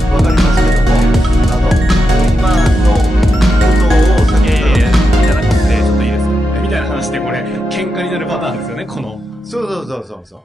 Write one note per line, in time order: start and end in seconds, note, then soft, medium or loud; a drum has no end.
0.00 0.18 D#1 loud
0.00 0.16 C#3 medium
0.00 2.63 D#3 medium
0.00 0.17 F3 medium
0.00 0.17 F#3 medium
0.00 0.17 A#3 medium
0.00 0.18 A#3 medium
0.00 2.63 C#4 medium
0.00 0.17 D#4 medium
0.00 0.18 D#4 medium
0.00 0.17 F#4 medium
0.00 0.17 C#5 medium
0.00 0.17 F#5 medium
0.00 5.47 F#5 medium
0.00 closed hi-hat medium
0.18 0.56 D#1 loud
0.18 0.55 C#3 medium
0.18 0.55 F#3 medium
0.18 0.55 A#3 medium
0.18 0.55 D#4 medium
0.18 0.56 D#4 loud
0.18 0.55 F#4 medium
0.18 0.55 C#5 medium
0.18 0.55 F#5 medium
0.18 kick loud
0.18 closed hi-hat soft
0.24 closed hi-hat medium
0.30 0.43 F6 medium
0.38 snare loud
0.38 closed hi-hat medium
0.57 0.85 D#1 loud
0.57 0.72 A#3 medium
0.57 0.72 D#4 medium
0.57 0.72 F#4 medium
0.57 0.72 C#5 medium
0.57 0.72 F#5 medium
0.57 0.71 A#6 medium
0.57 closed hi-hat medium
0.68 closed hi-hat soft
0.72 closed hi-hat medium
0.76 closed hi-hat medium
0.87 1.12 D#1 loud
0.87 1.12 A#3 medium
0.87 1.12 D#4 medium
0.87 1.12 F#4 medium
0.87 1.12 C#5 medium
0.87 1.12 F#5 medium
0.95 closed hi-hat medium
0.99 closed hi-hat medium
1.02 closed hi-hat medium
1.12 1.42 D#1 loud
1.12 1.68 C#3 medium
1.12 1.69 F3 medium
1.12 1.69 F#3 medium
1.12 1.41 A#3 medium
1.12 1.70 A#3 medium
1.12 1.41 D#4 medium
1.12 1.70 D#4 medium
1.12 1.41 F#4 medium
1.12 1.41 C#5 medium
1.12 1.41 F#5 loud
1.12 1.41 F#5 medium
1.12 kick loud
1.12 closed hi-hat medium
1.12 crash medium
1.24 high woodblock medium
1.33 closed hi-hat medium
1.43 1.69 D#1 loud
1.43 1.69 A#3 medium
1.43 1.69 D#4 medium
1.43 1.69 F#4 medium
1.43 1.69 C#5 medium
1.43 1.69 F#5 medium
1.43 kick medium
1.43 closed hi-hat soft
1.48 closed hi-hat medium
1.52 closed hi-hat medium
1.70 2.07 D#1 loud
1.70 2.07 C#3 medium
1.70 2.07 F#3 medium
1.70 2.07 A#3 medium
1.70 2.08 D#4 loud
1.70 2.07 F#4 medium
1.70 2.07 F#5 medium
1.70 1.79 G#6 medium
1.70 kick loud
1.70 closed hi-hat soft
1.76 closed hi-hat medium
1.81 1.95 A#6 medium
1.90 snare loud
1.90 closed hi-hat medium
1.90 high woodblock medium
2.09 2.36 D#1 loud
2.09 2.24 A#3 medium
2.09 2.24 D#4 medium
2.09 2.24 F#4 medium
2.09 2.24 C#5 medium
2.09 2.24 F#5 loud
2.09 2.24 F#5 medium
2.09 closed hi-hat medium
2.19 closed hi-hat soft
2.24 closed hi-hat medium
2.28 kick medium
2.28 closed hi-hat medium
2.38 2.64 D#1 loud
2.38 2.64 A#3 medium
2.38 2.64 D#4 medium
2.38 2.64 F#4 medium
2.38 2.64 C#5 medium
2.38 2.64 F#5 medium
2.47 closed hi-hat soft
2.51 closed hi-hat medium
2.53 2.70 G#6 medium
2.53 closed hi-hat medium
2.64 2.93 G#1 loud
2.64 3.20 C3 medium
2.64 3.21 F#3 medium
2.64 2.93 G#3 medium
2.64 5.48 G#3 medium
2.64 3.21 G#3 medium
2.64 3.22 A#3 medium
2.64 5.48 C4 medium
2.64 2.93 D#4 medium
2.64 3.22 D#4 medium
2.64 2.93 F#4 medium
2.64 2.93 F#5 medium
2.64 kick loud
2.64 closed hi-hat medium
2.64 crash soft
2.85 closed hi-hat medium
2.95 3.21 G#1 loud
2.95 3.21 G#3 medium
2.95 3.21 D#4 medium
2.95 3.21 F#4 medium
2.95 3.21 C5 medium
2.95 3.21 F#5 medium
2.95 kick medium
2.95 closed hi-hat soft
3.00 closed hi-hat medium
3.04 closed hi-hat medium
3.22 3.59 G#1 loud
3.22 3.59 C3 medium
3.22 3.59 F#3 medium
3.22 3.59 G#3 medium
3.22 3.59 A#3 medium
3.22 3.59 D#4 medium
3.22 3.60 D#4 loud
3.22 3.59 F#4 medium
3.22 3.59 C5 medium
3.22 3.59 F#5 medium
3.22 kick loud
3.22 closed hi-hat soft
3.28 closed hi-hat medium
3.33 3.47 F6 medium
3.42 snare loud
3.42 closed hi-hat medium
3.61 3.88 G#1 loud
3.61 3.76 G#3 medium
3.61 3.76 D#4 medium
3.61 3.76 F#4 medium
3.61 3.76 C5 medium
3.61 3.76 F#5 medium
3.61 3.76 F#5 loud
3.61 3.75 A#6 medium
3.61 closed hi-hat medium
3.71 closed hi-hat soft
3.76 closed hi-hat medium
3.80 closed hi-hat medium
3.90 4.16 G#1 loud
3.90 4.16 G#3 medium
3.90 4.16 D#4 medium
3.90 4.16 F#4 medium
3.90 4.16 C5 medium
3.90 4.16 F#5 medium
3.90 3.96 G#6 medium
3.99 4.06 G#6 medium
3.99 closed hi-hat soft
4.03 closed hi-hat medium
4.05 closed hi-hat medium
4.16 4.45 G#1 loud
4.16 4.72 C3 medium
4.16 4.72 F#3 medium
4.16 4.73 G#3 medium
4.16 4.45 G#3 medium
4.16 4.73 A#3 medium
4.16 4.45 D#4 medium
4.16 4.45 F#4 medium
4.16 4.45 C5 medium
4.16 4.45 F#5 medium
4.16 4.45 F#5 loud
4.16 kick loud
4.16 closed hi-hat medium
4.16 crash soft
4.20 4.74 D#4 medium
4.28 high woodblock medium
4.37 closed hi-hat medium
4.47 4.73 G#1 loud
4.47 4.73 G#3 medium
4.47 4.73 D#4 medium
4.47 4.73 F#4 medium
4.47 4.73 C5 medium
4.47 4.73 F#5 medium
4.47 kick medium
4.47 closed hi-hat soft
4.52 closed hi-hat medium
4.56 closed hi-hat medium
4.74 5.11 G#1 loud
4.74 5.10 C3 medium
4.74 5.11 F#3 medium
4.74 5.11 G#3 medium
4.74 5.11 A#3 medium
4.74 5.11 D#4 medium
4.74 5.11 D#4 loud
4.74 5.11 F#4 medium
4.74 5.11 C5 medium
4.74 5.11 F#5 medium
4.74 4.82 A#6 medium
4.74 kick loud
4.74 closed hi-hat soft
4.80 closed hi-hat medium
4.85 4.91 A#6 medium
4.85 snare soft
4.94 snare loud
4.94 closed hi-hat medium
4.94 high woodblock medium
5.13 5.40 G#1 loud
5.13 5.40 G#3 loud
5.13 5.40 D#4 medium
5.13 5.40 F#4 medium
5.13 5.40 C5 medium
5.13 5.40 F5 loud
5.13 closed hi-hat medium
5.23 5.70 A#6 medium
5.23 closed hi-hat medium
5.28 closed hi-hat medium
5.32 kick medium
5.32 closed hi-hat medium
5.42 5.50 G#2 loud
5.42 5.50 G#3 loud
5.42 5.51 D#4 medium
5.42 5.51 F#4 medium
5.42 5.50 C5 medium
5.42 5.51 F#5 loud
5.48 6.80 C#2 loud
5.48 8.62 C#3 medium
5.48 8.65 C#3 medium
5.48 8.64 F3 medium
5.48 8.65 G#3 medium
5.48 8.65 C#4 medium
5.48 8.65 F4 medium
5.48 8.65 C5 medium
5.48 8.65 F5 loud
5.48 kick loud
5.48 crash medium
5.53 8.68 D#4 medium
5.53 8.67 C5 medium